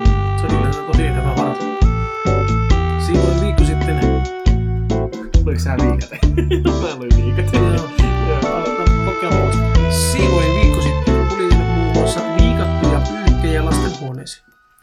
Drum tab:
HH |x-xxx-xxx-xxx-ox|x-xxx-xxx-xxx-ox|x-xxx-xxx-xxx-ox|x-xxx-xxx-xxx-ox|
SD |----r-------r---|-r--r-------r---|----r-------r---|-r--r-------r---|
BD |o---o---o---o---|o---o---o---o---|o---o---o---o---|o---o---o---o---|